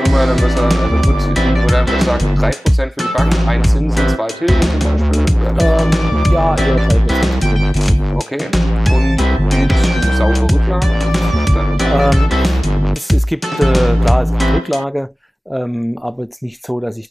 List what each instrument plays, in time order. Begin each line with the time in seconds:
Already playing: clean electric guitar C4 E4 G4 B4
0.05 wobble bass A1, kick, closed hi-hat, crash
0.38 wobble bass A1, analog synth lead D5, kick, closed hi-hat
0.57 snare, closed hi-hat
0.71 snare, closed hi-hat
0.89 wobble bass D2
1.03 wobble bass G1, kick, closed hi-hat
1.36 wobble bass A1, clean electric guitar C4 E4 G4 B4, analog synth lead D5, closed hi-hat
1.55 analog synth lead D5
1.69 analog synth lead A4, kick, closed hi-hat
1.87 wobble bass C2, clean electric guitar C4 E4 G4 B4, analog synth lead A4, closed hi-hat
2.01 snare, closed hi-hat
2.20 wobble bass G1, closed hi-hat
2.52 closed hi-hat
2.66 kick, closed hi-hat
2.99 analog synth lead A4, snare, closed hi-hat
3.17 wobble bass A1, analog synth lead A4, closed hi-hat
3.31 snare, closed hi-hat
3.64 kick, closed hi-hat
3.97 clean electric guitar C4 E4 G4 B4, closed hi-hat
4.29 closed hi-hat
4.48 wobble bass D2, clean electric guitar C4 E4 G4 B4, kick, snare, closed hi-hat
4.62 snare, closed hi-hat
4.81 snare, closed hi-hat
5.13 closed hi-hat
5.27 wobble bass A1, kick, closed hi-hat
5.60 wobble bass A1, analog synth lead D5, kick, closed hi-hat
5.79 snare, closed hi-hat
5.92 snare, closed hi-hat
6.11 wobble bass D2
6.25 wobble bass G1, kick, closed hi-hat
6.57 wobble bass A1, clean electric guitar C4 E4 G4 B4, analog synth lead D5, closed hi-hat
6.77 analog synth lead D5
6.90 kick, closed hi-hat
7.09 wobble bass C2, clean electric guitar C4 E4 G4 B4, closed hi-hat
7.23 snare, closed hi-hat
7.41 wobble bass G1, analog synth lead G5, closed hi-hat
7.56 analog synth lead G5
7.74 wobble bass G1, closed hi-hat
7.76 closed hi-hat
7.81 closed hi-hat
7.83 closed hi-hat
7.86 closed hi-hat
7.88 kick, closed hi-hat
8.21 closed hi-hat
8.39 snare, closed hi-hat
8.53 wobble bass A1, snare, closed hi-hat
8.86 analog synth lead A5, kick, closed hi-hat
9.18 wobble bass C2, clean electric guitar C4 E4 G4 B4, closed hi-hat
9.37 wobble bass G1
9.51 analog synth lead G5, closed hi-hat
9.69 wobble bass A1, clean electric guitar C4 E4 G4 B4, analog synth lead G5, kick, snare
9.84 analog synth lead G5, snare, closed hi-hat
10.02 wobble bass C2, snare, closed hi-hat
10.35 closed hi-hat
10.49 wobble bass A1, kick, closed hi-hat
10.82 wobble bass A1, analog synth lead D5, kick, closed hi-hat
11.01 snare, closed hi-hat
11.14 snare, closed hi-hat
11.33 wobble bass D2
11.47 wobble bass G1, kick, closed hi-hat
11.79 wobble bass A1, clean electric guitar C4 E4 G4 B4, analog synth lead D5, closed hi-hat
11.99 analog synth lead D5
12.12 analog synth lead A4, kick, closed hi-hat
12.31 wobble bass C2, clean electric guitar C4 E4 G4 B4, analog synth lead A4, closed hi-hat
12.45 snare, closed hi-hat
12.63 wobble bass G1, closed hi-hat
12.96 closed hi-hat
13.10 kick, closed hi-hat
13.42 analog synth lead A4, snare, closed hi-hat
13.52 snare
13.61 wobble bass A1, analog synth lead A4, closed hi-hat
13.75 snare, closed hi-hat
14.07 kick, closed hi-hat
14.40 clean electric guitar C4 E4 G4 B4, closed hi-hat
14.73 closed hi-hat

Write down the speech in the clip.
nur mal, dann würdest du sagen, also gut, 7 oder dann würdest du sagen, 3% für die Bank, ein Zinsen, zwei Tilgung zum Beispiel, wäre das? Ähm, ja, eher 3 Prozent Tilgung, ja. Okay. Und bildest du saubere Rücklagen dann? Ähm, ich, es, es gibt, äh, klar, es gibt Rücklage, ähm, aber jetzt nicht so, dass ich